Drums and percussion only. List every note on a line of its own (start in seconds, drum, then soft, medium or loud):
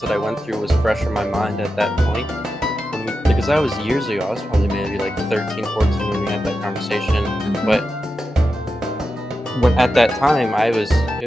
0.06 pandeiro medium
0.06 tamborim medium
0.06 shaker medium
0.06 surdo medium
0.23 pandeiro soft
0.23 shaker soft
0.37 pandeiro medium
0.37 shaker medium
0.53 pandeiro medium
0.53 shaker medium
0.70 pandeiro medium
0.70 tamborim medium
0.70 shaker medium
0.70 surdo loud
0.87 pandeiro soft
0.87 shaker soft
1.01 pandeiro medium
1.01 shaker medium
1.01 surdo medium
1.16 pandeiro medium
1.16 tamborim medium
1.16 shaker medium
1.34 pandeiro medium
1.34 shaker medium
1.34 surdo medium
1.50 pandeiro soft
1.50 shaker soft
1.65 pandeiro medium
1.65 tamborim medium
1.65 shaker medium
1.81 pandeiro medium
1.81 shaker medium
1.98 pandeiro medium
1.98 tamborim medium
1.98 shaker medium
1.98 surdo loud
2.15 pandeiro soft
2.15 tamborim medium
2.15 shaker soft
2.29 pandeiro medium
2.29 shaker medium
2.45 pandeiro medium
2.45 tamborim medium
2.45 shaker medium
2.62 pandeiro medium
2.62 tamborim medium
2.62 shaker medium
2.62 surdo medium
2.78 pandeiro soft
2.78 shaker soft
2.93 pandeiro medium
3.08 pandeiro medium
3.08 shaker medium
3.25 pandeiro medium
3.25 tamborim medium
3.25 shaker medium
3.25 surdo loud
3.42 pandeiro soft
3.42 shaker soft
3.57 pandeiro medium
3.57 shaker medium
3.72 pandeiro medium
3.72 tamborim medium
3.72 shaker medium
3.89 pandeiro medium
3.89 shaker medium
3.89 surdo medium
4.06 pandeiro soft
4.06 shaker soft
4.21 pandeiro medium
4.21 tamborim medium
4.21 shaker medium
4.36 pandeiro medium
4.36 shaker medium
4.54 pandeiro medium
4.54 tamborim medium
4.54 shaker medium
4.54 surdo loud
4.70 pandeiro soft
4.70 tamborim medium
4.70 shaker soft
4.84 pandeiro medium
5.00 pandeiro medium
5.00 tamborim medium
5.00 shaker medium
5.17 pandeiro medium
5.17 tamborim medium
5.17 shaker medium
5.17 surdo medium
5.34 pandeiro soft
5.34 shaker soft
5.48 pandeiro medium
5.48 shaker medium
5.63 pandeiro medium
5.63 shaker medium
5.80 pandeiro medium
5.80 tamborim medium
5.80 shaker medium
5.80 surdo loud
5.97 pandeiro soft
5.97 shaker soft
6.12 pandeiro medium
6.27 pandeiro medium
6.27 tamborim medium
6.27 shaker medium
6.45 pandeiro medium
6.45 shaker medium
6.45 surdo medium
6.61 pandeiro soft
6.61 shaker soft
6.76 pandeiro medium
6.76 tamborim medium
6.76 shaker medium
6.91 pandeiro medium
6.91 shaker medium
7.08 pandeiro medium
7.08 tamborim medium
7.08 shaker medium
7.08 surdo medium
7.25 pandeiro soft
7.25 tamborim medium
7.25 shaker soft
7.40 pandeiro medium
7.40 shaker medium
7.55 pandeiro medium
7.55 tamborim medium
7.55 shaker medium
7.72 pandeiro medium
7.72 tamborim medium
7.72 shaker medium
7.72 surdo medium
7.89 pandeiro soft
7.89 shaker soft
8.03 pandeiro medium
8.03 shaker medium
8.19 pandeiro medium
8.19 shaker medium
8.36 pandeiro medium
8.36 tamborim medium
8.36 shaker medium
8.36 surdo loud
8.53 pandeiro soft
8.53 shaker soft
8.67 pandeiro medium
8.67 shaker medium
8.82 pandeiro medium
8.82 tamborim medium
8.82 shaker medium
9.00 pandeiro medium
9.00 shaker medium
9.00 surdo medium
9.17 pandeiro soft
9.17 shaker soft
9.31 pandeiro medium
9.31 tamborim medium
9.46 pandeiro medium
9.46 shaker medium
9.63 pandeiro medium
9.63 tamborim medium
9.63 shaker medium
9.63 surdo loud
9.80 pandeiro soft
9.80 tamborim medium
9.80 shaker soft
9.94 pandeiro medium
10.09 pandeiro medium
10.09 tamborim medium
10.09 shaker medium
10.27 pandeiro medium
10.27 tamborim medium
10.27 shaker medium
10.27 surdo medium
10.43 pandeiro soft
10.43 shaker soft
10.58 pandeiro medium
10.58 shaker medium
10.73 pandeiro medium
10.73 shaker medium
10.90 pandeiro medium
10.90 tamborim medium
10.90 shaker medium
10.90 surdo loud
11.07 pandeiro soft
11.07 shaker soft